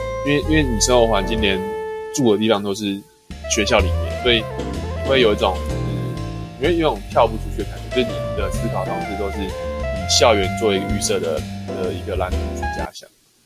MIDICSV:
0, 0, Header, 1, 6, 480
1, 0, Start_track
1, 0, Tempo, 478088
1, 1388, Time_signature, 4, 2, 24, 8
1, 6664, Tempo, 473186
1, 12970, End_track
2, 0, Start_track
2, 0, Title_t, "Soprano saxophone"
2, 0, Program_c, 0, 64
2, 0, Note_on_c, 0, 72, 89
2, 399, Note_off_c, 0, 72, 0
2, 454, Note_on_c, 0, 69, 85
2, 2804, Note_off_c, 0, 69, 0
2, 3453, Note_on_c, 0, 76, 73
2, 3555, Note_on_c, 0, 74, 77
2, 3570, Note_off_c, 0, 76, 0
2, 3702, Note_on_c, 0, 71, 73
2, 3717, Note_off_c, 0, 74, 0
2, 3842, Note_on_c, 0, 72, 71
2, 3857, Note_off_c, 0, 71, 0
2, 3954, Note_on_c, 0, 74, 79
2, 3969, Note_off_c, 0, 72, 0
2, 4068, Note_on_c, 0, 76, 80
2, 4083, Note_off_c, 0, 74, 0
2, 4199, Note_on_c, 0, 77, 92
2, 4214, Note_off_c, 0, 76, 0
2, 4306, Note_on_c, 0, 76, 80
2, 4321, Note_off_c, 0, 77, 0
2, 4414, Note_on_c, 0, 72, 73
2, 4429, Note_off_c, 0, 76, 0
2, 4523, Note_on_c, 0, 69, 73
2, 4538, Note_off_c, 0, 72, 0
2, 4655, Note_on_c, 0, 65, 66
2, 4670, Note_off_c, 0, 69, 0
2, 4786, Note_on_c, 0, 64, 63
2, 4801, Note_off_c, 0, 65, 0
2, 4857, Note_on_c, 0, 69, 75
2, 4872, Note_off_c, 0, 64, 0
2, 4925, Note_on_c, 0, 72, 74
2, 4940, Note_off_c, 0, 69, 0
2, 4981, Note_on_c, 0, 76, 90
2, 4996, Note_off_c, 0, 72, 0
2, 5126, Note_on_c, 0, 74, 81
2, 5141, Note_off_c, 0, 76, 0
2, 5235, Note_on_c, 0, 72, 77
2, 5250, Note_off_c, 0, 74, 0
2, 6666, Note_off_c, 0, 72, 0
2, 7962, Note_on_c, 0, 76, 93
2, 8141, Note_on_c, 0, 74, 86
2, 8157, Note_off_c, 0, 76, 0
2, 8444, Note_off_c, 0, 74, 0
2, 8455, Note_on_c, 0, 72, 79
2, 8634, Note_on_c, 0, 76, 87
2, 8649, Note_off_c, 0, 72, 0
2, 8935, Note_on_c, 0, 79, 103
2, 8951, Note_off_c, 0, 76, 0
2, 9111, Note_on_c, 0, 77, 84
2, 9126, Note_off_c, 0, 79, 0
2, 9411, Note_on_c, 0, 69, 69
2, 9427, Note_off_c, 0, 77, 0
2, 9579, Note_on_c, 0, 72, 77
2, 9595, Note_off_c, 0, 69, 0
2, 9884, Note_off_c, 0, 72, 0
2, 9903, Note_on_c, 0, 76, 90
2, 10081, Note_on_c, 0, 77, 91
2, 10097, Note_off_c, 0, 76, 0
2, 11495, Note_off_c, 0, 77, 0
2, 12734, Note_on_c, 0, 80, 97
2, 12918, Note_on_c, 0, 81, 87
2, 12934, Note_off_c, 0, 80, 0
2, 12970, Note_off_c, 0, 81, 0
2, 12970, End_track
3, 0, Start_track
3, 0, Title_t, "Grand piano"
3, 0, Program_c, 1, 0
3, 1219, Note_on_c, 1, 54, 64
3, 1226, Note_on_c, 1, 59, 58
3, 1229, Note_on_c, 1, 64, 60
3, 1231, Note_on_c, 1, 69, 59
3, 1235, Note_on_c, 1, 74, 69
3, 1368, Note_off_c, 1, 54, 0
3, 1372, Note_off_c, 1, 59, 0
3, 1373, Note_off_c, 1, 64, 0
3, 1375, Note_off_c, 1, 69, 0
3, 1377, Note_off_c, 1, 74, 0
3, 4596, Note_on_c, 1, 55, 61
3, 4601, Note_on_c, 1, 50, 67
3, 4606, Note_on_c, 1, 60, 63
3, 4608, Note_on_c, 1, 65, 62
3, 4609, Note_on_c, 1, 71, 73
3, 4737, Note_off_c, 1, 55, 0
3, 4740, Note_off_c, 1, 50, 0
3, 4742, Note_off_c, 1, 60, 0
3, 4743, Note_off_c, 1, 65, 0
3, 4744, Note_off_c, 1, 71, 0
3, 5068, Note_on_c, 1, 52, 61
3, 5070, Note_on_c, 1, 57, 57
3, 5070, Note_on_c, 1, 62, 58
3, 5077, Note_on_c, 1, 67, 54
3, 5077, Note_on_c, 1, 69, 68
3, 5213, Note_off_c, 1, 52, 0
3, 5214, Note_off_c, 1, 57, 0
3, 5214, Note_off_c, 1, 62, 0
3, 5217, Note_off_c, 1, 67, 0
3, 5217, Note_off_c, 1, 69, 0
3, 5714, Note_on_c, 1, 52, 58
3, 5716, Note_on_c, 1, 62, 52
3, 5717, Note_on_c, 1, 57, 55
3, 5724, Note_on_c, 1, 67, 52
3, 5727, Note_on_c, 1, 72, 63
3, 6442, Note_off_c, 1, 52, 0
3, 6443, Note_off_c, 1, 57, 0
3, 6443, Note_off_c, 1, 62, 0
3, 6447, Note_off_c, 1, 67, 0
3, 6448, Note_off_c, 1, 72, 0
3, 8915, Note_on_c, 1, 53, 71
3, 8918, Note_on_c, 1, 64, 61
3, 8920, Note_on_c, 1, 59, 63
3, 8922, Note_on_c, 1, 69, 60
3, 8925, Note_on_c, 1, 74, 79
3, 9058, Note_off_c, 1, 53, 0
3, 9060, Note_off_c, 1, 64, 0
3, 9061, Note_off_c, 1, 59, 0
3, 9062, Note_off_c, 1, 69, 0
3, 9064, Note_off_c, 1, 74, 0
3, 10830, Note_on_c, 1, 50, 59
3, 10835, Note_on_c, 1, 55, 55
3, 10837, Note_on_c, 1, 60, 53
3, 10837, Note_on_c, 1, 65, 54
3, 10843, Note_on_c, 1, 71, 68
3, 10976, Note_off_c, 1, 50, 0
3, 10979, Note_off_c, 1, 55, 0
3, 10979, Note_off_c, 1, 60, 0
3, 10979, Note_off_c, 1, 65, 0
3, 10982, Note_off_c, 1, 71, 0
3, 11776, Note_on_c, 1, 55, 70
3, 11780, Note_on_c, 1, 60, 58
3, 11783, Note_on_c, 1, 65, 62
3, 11787, Note_on_c, 1, 76, 75
3, 11789, Note_on_c, 1, 71, 64
3, 11928, Note_off_c, 1, 55, 0
3, 11929, Note_off_c, 1, 60, 0
3, 11931, Note_off_c, 1, 65, 0
3, 11933, Note_off_c, 1, 76, 0
3, 11934, Note_off_c, 1, 71, 0
3, 12422, Note_on_c, 1, 55, 64
3, 12422, Note_on_c, 1, 60, 59
3, 12426, Note_on_c, 1, 65, 61
3, 12431, Note_on_c, 1, 76, 68
3, 12435, Note_on_c, 1, 71, 60
3, 12710, Note_off_c, 1, 55, 0
3, 12710, Note_off_c, 1, 60, 0
3, 12712, Note_off_c, 1, 65, 0
3, 12714, Note_off_c, 1, 76, 0
3, 12716, Note_off_c, 1, 71, 0
3, 12893, Note_on_c, 1, 52, 59
3, 12900, Note_on_c, 1, 57, 51
3, 12906, Note_on_c, 1, 67, 49
3, 12909, Note_on_c, 1, 72, 64
3, 12912, Note_on_c, 1, 62, 48
3, 12970, Note_off_c, 1, 52, 0
3, 12970, Note_off_c, 1, 57, 0
3, 12970, Note_off_c, 1, 62, 0
3, 12970, Note_off_c, 1, 67, 0
3, 12970, Note_off_c, 1, 72, 0
3, 12970, End_track
4, 0, Start_track
4, 0, Title_t, "Upright bass"
4, 0, Program_c, 2, 32
4, 0, Note_on_c, 2, 33, 77
4, 382, Note_off_c, 2, 33, 0
4, 426, Note_on_c, 2, 28, 77
4, 1348, Note_off_c, 2, 28, 0
4, 3315, Note_on_c, 2, 38, 76
4, 3778, Note_off_c, 2, 38, 0
4, 3797, Note_on_c, 2, 40, 80
4, 4259, Note_off_c, 2, 40, 0
4, 4278, Note_on_c, 2, 36, 81
4, 4739, Note_off_c, 2, 36, 0
4, 4749, Note_on_c, 2, 40, 91
4, 5214, Note_off_c, 2, 40, 0
4, 5227, Note_on_c, 2, 38, 77
4, 5692, Note_off_c, 2, 38, 0
4, 5702, Note_on_c, 2, 35, 83
4, 6168, Note_off_c, 2, 35, 0
4, 6179, Note_on_c, 2, 33, 81
4, 6476, Note_off_c, 2, 33, 0
4, 6664, Note_on_c, 2, 31, 88
4, 7131, Note_off_c, 2, 31, 0
4, 7148, Note_on_c, 2, 29, 79
4, 7615, Note_off_c, 2, 29, 0
4, 7630, Note_on_c, 2, 33, 85
4, 8096, Note_off_c, 2, 33, 0
4, 8118, Note_on_c, 2, 35, 82
4, 8276, Note_off_c, 2, 35, 0
4, 8276, Note_on_c, 2, 33, 55
4, 8417, Note_off_c, 2, 33, 0
4, 8423, Note_on_c, 2, 29, 63
4, 8576, Note_off_c, 2, 29, 0
4, 8584, Note_on_c, 2, 36, 89
4, 8884, Note_off_c, 2, 36, 0
4, 9067, Note_on_c, 2, 38, 76
4, 9536, Note_off_c, 2, 38, 0
4, 9544, Note_on_c, 2, 40, 85
4, 9704, Note_off_c, 2, 40, 0
4, 9704, Note_on_c, 2, 38, 50
4, 9856, Note_off_c, 2, 38, 0
4, 9862, Note_on_c, 2, 36, 62
4, 10016, Note_off_c, 2, 36, 0
4, 10022, Note_on_c, 2, 41, 81
4, 10493, Note_off_c, 2, 41, 0
4, 10503, Note_on_c, 2, 43, 81
4, 10973, Note_off_c, 2, 43, 0
4, 10987, Note_on_c, 2, 45, 73
4, 11454, Note_off_c, 2, 45, 0
4, 11469, Note_on_c, 2, 43, 82
4, 11932, Note_off_c, 2, 43, 0
4, 11938, Note_on_c, 2, 41, 78
4, 12408, Note_off_c, 2, 41, 0
4, 12414, Note_on_c, 2, 39, 90
4, 12885, Note_off_c, 2, 39, 0
4, 12898, Note_on_c, 2, 38, 79
4, 12970, Note_off_c, 2, 38, 0
4, 12970, End_track
5, 0, Start_track
5, 0, Title_t, "Muted upright bass strokes"
5, 8896, Note_on_c, 9, 29, 37
5, 8997, Note_off_c, 9, 29, 0
5, 12970, End_track
6, 0, Start_track
6, 0, Title_t, "Drums"
6, 257, Note_on_c, 9, 46, 35
6, 358, Note_off_c, 9, 46, 0
6, 428, Note_on_c, 9, 46, 41
6, 528, Note_off_c, 9, 46, 0
6, 905, Note_on_c, 9, 42, 49
6, 908, Note_on_c, 9, 37, 56
6, 1006, Note_off_c, 9, 42, 0
6, 1009, Note_off_c, 9, 37, 0
6, 1385, Note_on_c, 9, 49, 61
6, 1389, Note_on_c, 9, 36, 71
6, 1485, Note_off_c, 9, 49, 0
6, 1490, Note_off_c, 9, 36, 0
6, 3320, Note_on_c, 9, 51, 55
6, 3421, Note_off_c, 9, 51, 0
6, 3803, Note_on_c, 9, 44, 54
6, 3803, Note_on_c, 9, 51, 62
6, 3903, Note_off_c, 9, 44, 0
6, 3903, Note_off_c, 9, 51, 0
6, 4118, Note_on_c, 9, 51, 60
6, 4121, Note_on_c, 9, 38, 33
6, 4218, Note_off_c, 9, 51, 0
6, 4221, Note_off_c, 9, 38, 0
6, 4597, Note_on_c, 9, 38, 45
6, 4697, Note_off_c, 9, 38, 0
6, 4752, Note_on_c, 9, 44, 59
6, 4752, Note_on_c, 9, 51, 67
6, 4853, Note_off_c, 9, 44, 0
6, 4853, Note_off_c, 9, 51, 0
6, 5069, Note_on_c, 9, 51, 45
6, 5072, Note_on_c, 9, 38, 47
6, 5169, Note_off_c, 9, 51, 0
6, 5172, Note_off_c, 9, 38, 0
6, 5239, Note_on_c, 9, 51, 57
6, 5339, Note_off_c, 9, 51, 0
6, 5400, Note_on_c, 9, 38, 27
6, 5501, Note_off_c, 9, 38, 0
6, 5558, Note_on_c, 9, 38, 41
6, 5659, Note_off_c, 9, 38, 0
6, 5716, Note_on_c, 9, 44, 51
6, 5716, Note_on_c, 9, 51, 64
6, 5816, Note_off_c, 9, 44, 0
6, 5816, Note_off_c, 9, 51, 0
6, 6194, Note_on_c, 9, 51, 60
6, 6295, Note_off_c, 9, 51, 0
6, 6666, Note_on_c, 9, 44, 49
6, 6666, Note_on_c, 9, 51, 58
6, 6767, Note_off_c, 9, 44, 0
6, 6767, Note_off_c, 9, 51, 0
6, 6989, Note_on_c, 9, 51, 47
6, 7090, Note_off_c, 9, 51, 0
6, 7149, Note_on_c, 9, 51, 58
6, 7250, Note_off_c, 9, 51, 0
6, 7634, Note_on_c, 9, 44, 52
6, 7634, Note_on_c, 9, 51, 65
6, 7735, Note_off_c, 9, 44, 0
6, 7735, Note_off_c, 9, 51, 0
6, 7800, Note_on_c, 9, 38, 28
6, 7902, Note_off_c, 9, 38, 0
6, 7955, Note_on_c, 9, 51, 59
6, 7965, Note_on_c, 9, 38, 41
6, 8057, Note_off_c, 9, 51, 0
6, 8067, Note_off_c, 9, 38, 0
6, 8128, Note_on_c, 9, 38, 37
6, 8229, Note_off_c, 9, 38, 0
6, 8436, Note_on_c, 9, 36, 56
6, 8538, Note_off_c, 9, 36, 0
6, 8596, Note_on_c, 9, 44, 52
6, 8596, Note_on_c, 9, 51, 58
6, 8698, Note_off_c, 9, 44, 0
6, 8698, Note_off_c, 9, 51, 0
6, 8914, Note_on_c, 9, 51, 46
6, 9016, Note_off_c, 9, 51, 0
6, 9071, Note_on_c, 9, 51, 62
6, 9173, Note_off_c, 9, 51, 0
6, 9391, Note_on_c, 9, 51, 43
6, 9493, Note_off_c, 9, 51, 0
6, 9555, Note_on_c, 9, 44, 49
6, 9555, Note_on_c, 9, 51, 65
6, 9657, Note_off_c, 9, 44, 0
6, 9657, Note_off_c, 9, 51, 0
6, 9868, Note_on_c, 9, 51, 43
6, 9969, Note_off_c, 9, 51, 0
6, 10034, Note_on_c, 9, 51, 66
6, 10135, Note_off_c, 9, 51, 0
6, 10514, Note_on_c, 9, 44, 54
6, 10514, Note_on_c, 9, 51, 63
6, 10615, Note_off_c, 9, 44, 0
6, 10615, Note_off_c, 9, 51, 0
6, 10981, Note_on_c, 9, 51, 58
6, 11082, Note_off_c, 9, 51, 0
6, 11148, Note_on_c, 9, 38, 29
6, 11249, Note_off_c, 9, 38, 0
6, 11315, Note_on_c, 9, 38, 42
6, 11416, Note_off_c, 9, 38, 0
6, 11462, Note_on_c, 9, 44, 59
6, 11462, Note_on_c, 9, 51, 66
6, 11564, Note_off_c, 9, 44, 0
6, 11564, Note_off_c, 9, 51, 0
6, 11778, Note_on_c, 9, 51, 44
6, 11879, Note_off_c, 9, 51, 0
6, 11936, Note_on_c, 9, 51, 65
6, 12037, Note_off_c, 9, 51, 0
6, 12263, Note_on_c, 9, 36, 56
6, 12364, Note_off_c, 9, 36, 0
6, 12424, Note_on_c, 9, 44, 52
6, 12424, Note_on_c, 9, 51, 63
6, 12427, Note_on_c, 9, 38, 37
6, 12525, Note_off_c, 9, 44, 0
6, 12525, Note_off_c, 9, 51, 0
6, 12528, Note_off_c, 9, 38, 0
6, 12742, Note_on_c, 9, 51, 46
6, 12745, Note_on_c, 9, 36, 55
6, 12843, Note_off_c, 9, 51, 0
6, 12847, Note_off_c, 9, 36, 0
6, 12902, Note_on_c, 9, 51, 63
6, 12970, Note_off_c, 9, 51, 0
6, 12970, End_track
0, 0, End_of_file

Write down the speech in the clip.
因为因为你生活环境连住的地方都是学校里面，所以你会有一种就是你会有一种跳不出去的感觉，所以你的思考方式都是以校园作为预设的的一个蓝图去假想。